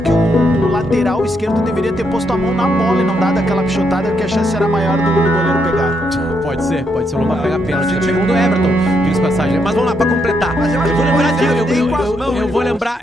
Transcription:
X:1
M:5/8
L:1/16
Q:1/4=106
K:Alyd
V:1 name="Celesta"
z4 b6 | b e'6- e' c'2- | c'4- c' z4 z | z4 b e' f'2 c' e' |
f'6- f' z3 | z4 f'6- | f' z8 z | g'2 b6- b z |
z8 z2 |]
V:2 name="Felt piano"
E2 B,2 F2 B,2 G2 | A,2 F2 C2 F2 C2 | F2 C2 A2 C2 A2 | A,2 G2 C2 G2 C2 |
G2 C2 A2 C2 A2 | A,2 F2 C2 F2 C2 | F2 C2 A2 C2 A2 | B,2 G2 =D2 G2 D2 |
G2 B,2 G2 B,2 G2 |]
V:3 name="Cello" clef=bass
E,8 z2 | F,8- F,2- | F,8- F,2 | E,8- E,2- |
E,8 z2 | F,8- F,2- | F,8- F,2 | E,8- E,2- |
E,8 z2 |]
V:4 name="Double bass" clef=bass
A,,,2 z F,,, z F,,,2 z F,, z | E,,2 z C,,2 C,,3 E,, z | E,,2 z C,,2 C,,3 E,, z | E,,2 z E,,2 E,,3 E,, z |
E,,2 z E,,2 E,,3 E,, z | E,,2 z A,,,2 A,,,3 E,, z | E,,2 z A,,,2 A,,,3 E,, z | E,,2 z B,,,2 B,,,3 E,, z |
E,,2 z B,,,2 B,,,3 E,, z |]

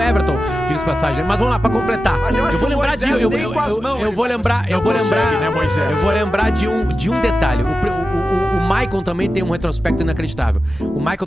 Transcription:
X:1
M:4/4
L:1/16
Q:"Swing" 1/4=151
K:Am
V:1 name="Trumpet"
G2 A2 ^F2 E4 F4 z2 | G4 B2 B4 z6 | z12 z2 A2- | A6 c2 B2 A3- A/2 ^F/2 G2 |
^F4 z2 E4 D2 F4 | G12 z4 | z16 |]
V:2 name="Grand piano"
[^A,EG_e]8- [A,=EG_e]2 z6 | [A,B,DF]2 z4 [A,B,DF]2 z6 [A,B,DF]2 | [A,B,DF]8 z8 | [B,CEG]8- [B,CEG]2 z6 |
[A,CE^F]8- [A,CEF]2 z6 | z12 [A,B,DF]2 z2 | z2 [G,B,CE]2 z8 [^F,A,CE]2 z2 |]
V:3 name="Upright bass" clef=bass
^C,,4 =C,,2 z2 ^C,,4 A,,,4 | G,,,4 F,,,4 A,,,4 G,,,4 | B,,,4 D,,4 E,,4 G,,4 | A,,4 F,,4 G,,4 E,,4 |
D,,2 z2 C,,4 A,,,4 ^F,,,4 | G,,,4 A,,,4 G,,,4 B,,,4 | A,,,4 (3C,,2 A,,,2 G,,,2 D,,4 E,,4 |]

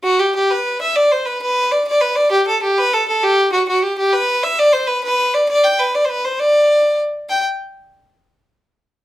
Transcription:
X:1
M:12/8
L:1/16
Q:3/8=132
K:G
V:1 name="Fiddle"
F2 G2 G2 B4 e2 d2 c2 B2 B4 d2 | d2 B2 d2 G2 A2 G2 B2 A2 A2 G4 F2 | F3/2 F/2 G2 G2 B4 e2 d2 c2 B2 B4 d2 | d2 g2 B2 d3/2 c/2 B2 c2 d8 z4 |
g2 z16 z6 |]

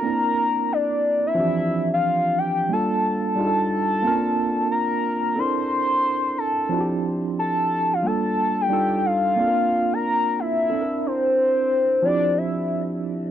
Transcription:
X:1
M:4/4
L:1/16
Q:"Swing 16ths" 1/4=90
K:Dm
V:1 name="Soft synth lead"
b4 d3 e4 f3 g2 | a12 b4 | c'6 a4 z2 a3 f | a3 g3 f4- f b3 e2- |
e2 c6 d2 e4 z2 |]
V:2 name="Tine electric piano"
[B,CDEB]6 z2 [E,F,CDG]6 z2 | [G,B,DFA]4 [G,D_EF^GA]4 [B,C^CDFB]6 z2 | [CDEAB]6 z2 [F,CDE^FG]6 z2 | [G,B,DFA]4 [G,D_EFA]4 [B,CDFAB]6 z2 |
[CDEAB]6 z2 [F,CDEG]6 z2 |]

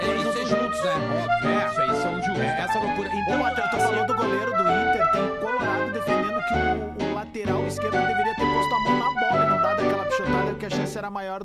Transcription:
X:1
M:4/4
L:1/8
Q:"Swing" 1/4=129
K:G
V:1 name="Accordion"
d2 _e ^c d =f e =e | =f ^f g a (3^g a g f =f | f A c e f e d B | c d _e =f _g z3 |
z d f a b3 f | e _e d c B z3 |]
V:2 name="Steel-string acoustic guitar"
[_E,G,_B,DG] z [E,G,B,DG] z [E,G,B,DG] z [E,G,B,DG] z | [B,,=F,A,DA] z [B,,F,A,DA] z [E,B,D^G] z [E,B,DG] z | [E,G,CEA] z [E,G,CEA] z [E,G,CEA] z [E,G,CEA] z | [_E,_G,C_E_A] z [E,G,CEA] z [E,G,CEA] z [E,G,CEA] z |
[D,F,B,DG] z [D,F,B,DG] z [D,F,B,DG] z [D,F,B,DG] z | [D,F,B,DG] z [D,F,B,DG] z [D,F,B,DG] z [D,F,B,DG] z |]
V:3 name="Steel-string acoustic guitar"
[_E,G,_B,DG] z [E,G,B,DG] z [E,G,B,DG] z [E,G,B,DG] z | [B,,=F,A,DAB] z [B,,F,A,DAB] z [E,B,D^GB] z [E,B,DGB] z | [E,G,CEA] z [E,G,CEA] z [E,G,CEA] z [E,G,CEA] z | [_E,_G,C_E_A] z [E,G,CEA] z [E,G,CEA] z [E,G,CEA] z |
[D,F,B,DG] z [D,F,B,DG] z [D,F,B,DG] z [D,F,B,DG] z | [D,F,B,DG] z [D,F,B,DG] z [D,F,B,DG] z [D,F,B,DG] z |]
V:4 name="Upright bass" clef=bass
_E,,4 _B,,,4 | B,,,4 E,,4 | A,,,4 E,,,4 | _A,,,4 _E,,4 |
G,,,4 D,,4 | G,,,4 D,,4 |]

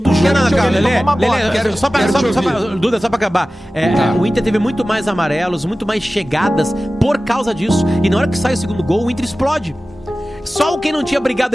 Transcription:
X:1
M:4/4
L:1/8
Q:"Swing" 1/4=63
K:Fm
V:1 name="Grand piano"
z8 | z8 | z4 z A G F |]
V:2 name="Grand piano" clef=bass
[F,,F,A,E]4 [F,G,C]4 | [B,,F,A,D]4- [B,,F,A,D] [A,B,D]3 | [F,,F,A,E]8 |]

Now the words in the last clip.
do jogo Não, não, calma, ele Lelê, tomou uma bota. Lelê, Quero- só pra, quero só, só pra-. Duda, só pra acabar. É, Tá. é, o Inter teve muito mais amarelos, muito mais chegadas por causa disso. E na hora que sai o segundo gol, o Inter explode. Só o quem não tinha brigado